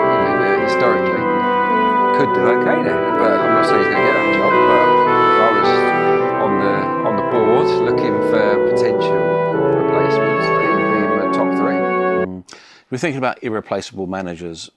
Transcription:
0.00 0.28 C3 medium
0.00 0.57 G3 medium
0.00 0.28 E4 medium
0.00 0.58 G4 medium
0.28 0.41 B2 medium
0.28 0.56 G4 medium
0.56 0.69 A2 medium
0.56 1.13 F#3 medium
0.56 1.12 C4 medium
0.56 1.12 C5 medium
0.85 1.12 F#2 medium
1.13 1.96 G2 medium
1.13 1.41 E3 medium
1.13 2.24 B3 medium
1.13 2.24 B4 medium
1.42 1.72 B3 medium
1.71 1.98 A3 medium
1.99 2.26 G3 medium
2.25 2.79 B2 medium
2.25 2.55 F#3 medium
2.25 2.81 B3 medium
2.25 2.81 B4 medium
2.55 2.83 D#3 medium
2.82 2.96 E2 medium
2.82 3.13 G3 medium
2.82 3.35 E4 medium
2.82 3.12 B4 medium
3.11 3.38 G2 medium
3.11 3.41 D3 medium
3.11 3.66 E4 medium
3.39 3.66 B2 medium
3.39 3.69 E3 medium
3.39 3.93 G4 medium
3.67 3.94 B2 medium
3.67 3.95 D3 medium
3.67 3.94 G4 medium
3.94 4.22 C3 medium
3.94 4.08 G3 medium
3.94 4.49 E4 medium
3.94 4.52 C5 loud
4.22 4.51 G2 medium
4.22 4.35 E3 medium
4.50 5.05 B2 medium
4.50 4.78 F#3 medium
4.50 5.08 D#4 medium
4.50 5.06 B4 loud
4.79 5.08 D#3 medium
5.06 5.34 B2 medium
5.06 5.34 E3 medium
5.06 5.46 F#4 medium
5.06 5.61 A4 loud
5.34 5.47 A2 medium
5.34 5.47 F#3 medium
5.62 5.92 B2 medium
5.62 6.18 G3 medium
5.62 6.18 B3 medium
5.62 6.18 G4 medium
5.91 6.19 E3 medium
6.19 6.45 C3 medium
6.19 7.27 E3 medium
6.19 6.45 C4 medium
6.47 6.75 D3 medium
6.47 7.02 C4 medium
6.75 6.88 E3 medium
7.03 7.30 C3 medium
7.03 7.32 E4 medium
7.30 7.60 A2 medium
7.30 7.86 F#3 medium
7.30 7.86 A4 medium
7.58 7.85 C3 medium
7.86 7.99 B2 medium
7.86 8.41 D#3 medium
7.86 8.96 B4 medium
8.14 8.69 A2 medium
8.43 8.70 F#3 medium
8.70 8.83 B2 medium
8.70 9.52 G3 medium
8.98 9.52 E3 medium
8.98 9.52 B4 medium
9.53 9.81 C#3 medium
9.53 10.08 E3 medium
9.53 10.67 A4 medium
9.53 11.19 C#5 medium
9.81 10.36 C#3 medium
10.09 10.39 A3 medium
10.37 10.67 E3 medium
10.37 10.65 G3 medium
10.65 10.95 E3 medium
10.65 11.21 G3 medium
10.65 11.22 G4 medium
10.93 11.21 A3 medium
11.22 12.25 F#3 medium
11.22 11.78 C#4 medium
11.22 12.25 F#4 medium
11.22 12.25 C#5 medium
11.79 11.92 B3 medium
12.08 12.25 A3 medium

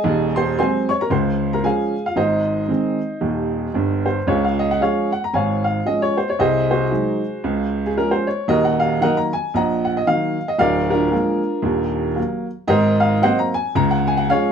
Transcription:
0.00 0.34 G#4 medium
0.00 0.34 D#5 medium
0.00 0.37 G#5 medium
0.04 0.50 D#1 medium
0.04 0.50 D#2 medium
0.36 0.57 C5 medium
0.36 0.57 C6 medium
0.58 0.87 F#3 medium
0.58 0.87 G#3 soft
0.58 0.88 C4 medium
0.58 0.88 C5 medium
0.58 0.88 G#5 medium
0.58 0.90 C6 medium
0.89 1.00 C#5 medium
0.89 1.00 C#6 medium
1.01 1.11 A#4 medium
1.01 1.11 A#5 medium
1.10 1.55 C#2 medium
1.10 1.55 C#3 medium
1.10 1.51 C5 medium
1.10 1.53 C6 medium
1.53 1.64 A#4 medium
1.53 1.64 A#5 medium
1.64 1.93 F3 soft
1.64 1.93 G#3 soft
1.64 1.93 C#4 soft
1.64 2.04 G#4 medium
1.64 2.04 F5 soft
1.64 2.06 G#5 medium
2.06 2.17 F4 soft
2.06 2.17 F5 medium
2.16 2.61 G#1 medium
2.16 2.61 G#2 medium
2.16 4.02 D#4 medium
2.16 4.02 C5 medium
2.16 4.06 D#5 medium
2.69 2.98 D#3 soft
2.69 2.98 G#3 soft
2.69 2.98 C4 soft
3.21 3.66 D#1 medium
3.21 3.66 D#2 medium
3.74 4.17 G1 medium
3.74 4.16 G2 medium
4.06 4.27 C5 medium
4.27 4.72 C#2 medium
4.27 4.72 C#3 medium
4.27 4.43 F4 medium
4.27 4.43 G#4 medium
4.27 4.43 C#5 medium
4.45 4.59 F5 medium
4.59 4.69 D#5 medium
4.71 4.81 F#5 medium
4.81 5.09 F3 soft
4.81 5.10 G#3 soft
4.81 5.10 C#4 soft
4.81 5.10 G#4 medium
4.81 5.10 C#5 medium
4.81 5.12 F5 medium
5.12 5.22 F#5 medium
5.24 5.33 A#5 medium
5.34 5.78 G#1 medium
5.34 5.78 G#2 medium
5.34 5.63 C#5 medium
5.34 5.63 F5 medium
5.34 5.64 G#5 medium
5.64 5.85 F5 medium
5.86 6.14 F3 soft
5.86 6.15 G#3 soft
5.86 6.15 C#4 soft
5.86 6.01 D#5 medium
6.02 6.17 C#5 medium
6.17 6.27 C5 medium
6.30 6.39 C#5 medium
6.39 6.83 C2 medium
6.39 6.83 C3 medium
6.39 6.68 G#4 medium
6.39 6.68 C5 medium
6.39 6.70 D#5 medium
6.71 7.82 F#4 medium
6.71 7.82 G#4 medium
6.71 7.86 C5 medium
6.91 7.19 F#3 soft
6.91 7.20 G#3 soft
6.91 7.20 D#4 soft
7.44 7.88 C#2 medium
7.44 7.88 C#3 medium
7.86 7.96 G#4 medium
7.97 8.25 F3 soft
7.97 8.26 G#3 soft
7.97 8.26 C#4 soft
7.97 8.12 A#4 medium
8.11 8.27 C5 medium
8.27 8.48 C#5 medium
8.48 8.93 D#1 medium
8.48 8.93 D#2 medium
8.48 8.64 F#4 medium
8.48 8.64 A#4 medium
8.48 8.64 D#5 medium
8.65 8.80 F#5 medium
8.80 9.01 F5 medium
9.01 9.30 D#3 soft
9.01 9.30 F#3 soft
9.01 9.30 A#3 soft
9.01 9.17 A#4 medium
9.01 9.17 D#5 medium
9.01 9.17 F#5 medium
9.17 9.33 A#5 medium
9.33 9.54 G#5 medium
9.54 9.99 A#1 medium
9.54 9.99 A#2 medium
9.54 9.84 D#5 medium
9.54 9.83 F#5 medium
9.54 9.86 A#5 medium
9.85 9.96 F#5 medium
9.97 10.07 D#5 medium
10.07 10.36 D#3 soft
10.07 10.36 F#3 soft
10.07 10.36 A#3 soft
10.07 10.49 F5 medium
10.48 10.59 D#5 medium
10.58 11.04 D1 medium
10.58 11.04 D2 medium
10.58 10.89 A#4 medium
10.58 10.89 D5 medium
10.58 10.90 F5 medium
10.90 12.14 D4 medium
10.90 12.14 F4 medium
10.90 12.17 A#4 medium
11.10 11.40 F3 soft
11.10 11.40 G#3 soft
11.10 11.41 A#3 soft
11.62 12.08 D#1 medium
11.62 12.08 D#2 medium
12.16 12.45 F#3 soft
12.16 12.45 A#3 medium
12.67 13.14 G#1 medium
12.67 13.13 G#2 medium
12.67 12.99 A#4 medium
12.67 12.99 C5 medium
12.67 13.00 D#5 medium
13.00 13.22 F5 medium
13.22 13.51 F#3 medium
13.22 13.51 A#3 medium
13.22 13.52 C4 medium
13.22 13.38 C5 medium
13.22 13.38 D#5 medium
13.22 13.38 F#5 loud
13.39 13.54 A#5 medium
13.54 13.76 G#5 medium
13.75 14.20 C#2 medium
13.75 14.20 C#3 medium
13.75 13.91 A#5 medium
13.91 14.07 F#5 medium
14.07 14.18 G#5 medium
14.17 14.28 F#5 medium
14.29 14.51 F3 soft
14.29 14.51 G#3 medium
14.29 14.51 C#4 medium
14.29 14.51 G#4 medium
14.29 14.51 C#5 medium
14.29 14.51 F5 medium

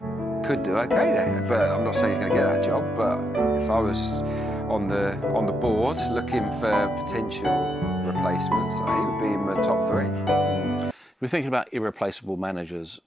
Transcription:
0.00 1.22 F#2 medium
0.00 0.86 C#3 soft
0.00 0.90 A3 soft
0.00 0.50 A4 soft
0.00 0.50 C#5 soft
0.00 0.50 E5 medium
0.19 1.22 E4 soft
0.56 1.24 C#4 soft
0.91 1.25 A3 soft
0.91 1.92 B4 medium
0.91 1.57 E5 medium
1.26 2.31 G2 medium
1.60 2.66 D3 soft
1.60 1.97 D5 medium
1.95 3.01 B3 soft
1.95 2.32 C#5 medium
2.30 3.35 G2 soft
2.30 3.34 D4 soft
2.30 3.34 E4 soft
2.30 3.40 B4 medium
2.67 3.36 D3 soft
3.03 3.37 B3 soft
3.35 5.56 D2 soft
3.35 4.81 F#4 soft
3.35 4.81 A4 medium
3.35 4.80 D5 medium
3.74 5.19 A2 soft
4.12 5.23 D3 soft
4.48 5.57 A3 soft
4.87 5.59 C#3 soft
5.22 5.60 D3 soft
5.22 6.30 G4 soft
5.22 6.30 B4 soft
5.22 5.93 E5 medium
5.63 7.78 E2 soft
5.97 7.42 B2 soft
5.97 6.35 F#5 medium
6.32 6.67 G5 medium
6.37 7.43 D3 soft
6.73 7.78 B3 soft
6.73 7.78 D5 soft
6.73 7.77 G5 soft
6.73 7.41 B5 medium
7.09 7.79 G3 soft
7.45 7.80 D3 soft
7.45 8.49 A4 soft
7.45 8.48 C#5 soft
7.45 8.19 F#5 medium
7.82 9.90 F#2 soft
8.15 9.54 C#3 soft
8.15 8.52 A5 medium
8.52 9.56 A3 soft
8.52 8.88 B5 medium
8.87 9.90 E4 soft
8.87 9.54 E5 medium
8.87 9.90 A5 medium
8.87 9.60 C#6 medium
9.23 9.91 C#4 soft
9.56 9.92 A3 soft
9.56 10.28 B4 medium
9.56 10.29 E5 medium
9.92 10.91 G2 medium
10.27 10.91 D3 soft
10.27 10.91 B4 medium
10.27 10.91 D5 medium
10.27 10.91 F#5 medium
10.64 10.91 B3 medium

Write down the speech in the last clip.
could do okay there. But I'm not saying he's going to get that job. But if I was on the on the board looking for potential replacements, he would be in the top three. We're thinking about irreplaceable managers.